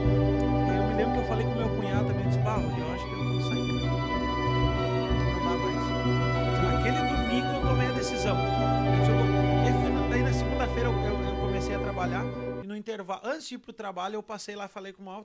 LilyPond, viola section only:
\new Staff \with { instrumentName = "Viola section" } { \time 4/4 \key g \lydian \tempo 4 = 95 b'2.~ b'8 r8 | r2 e''8 d''8 e''4 | d''8 b'8 e''2 d''8 cis''8 | b'4 e''4 d''4 b'8 d''8 |
b'2.~ b'8 b'8 | }